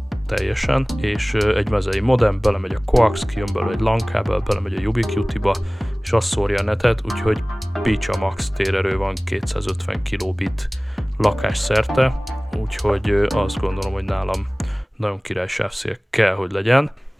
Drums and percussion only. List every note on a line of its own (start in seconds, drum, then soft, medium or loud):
0.12 kick loud
0.38 closed hi-hat medium
0.64 kick loud
0.89 closed hi-hat medium
1.15 kick loud
1.41 closed hi-hat medium
1.67 kick loud
1.93 closed hi-hat medium
2.19 kick loud
2.45 closed hi-hat medium
2.70 kick loud
2.96 closed hi-hat medium
3.22 kick loud
3.48 closed hi-hat medium
3.74 kick loud
4.00 closed hi-hat medium
4.26 kick loud
4.51 closed hi-hat medium
4.77 kick loud
5.03 closed hi-hat medium
5.29 kick loud
5.55 closed hi-hat medium
5.81 kick loud
6.07 closed hi-hat medium
6.32 kick loud
6.58 closed hi-hat medium
6.84 kick loud
7.10 closed hi-hat medium
7.36 kick loud
7.62 closed hi-hat medium
7.88 kick loud
8.14 closed hi-hat medium
8.39 kick loud
8.65 closed hi-hat medium
8.91 kick loud
9.17 closed hi-hat medium
9.43 kick loud
9.69 closed hi-hat medium
9.95 kick loud
10.20 closed hi-hat medium
10.46 kick loud
10.72 closed hi-hat medium
10.98 kick loud
11.24 closed hi-hat medium
11.50 kick loud
11.76 closed hi-hat medium
12.01 kick loud
12.27 closed hi-hat medium
12.53 kick loud
12.79 closed hi-hat medium
13.05 kick loud
13.31 closed hi-hat medium
13.57 kick loud
13.82 closed hi-hat medium
14.08 kick loud
14.34 closed hi-hat medium
14.60 kick loud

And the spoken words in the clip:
teljesen, és egy mezei modem, belemegy a coax, kijön belőle egy LAN kábel, belemegy a Ubiquiti-ba, és azt szórja a netet, úgyhogy Picsa Max térerő van 250 kilobit lakásszerte, úgyhogy ö, azt gondolom, hogy nálam nagyon király sávszél kell, hogy legyen.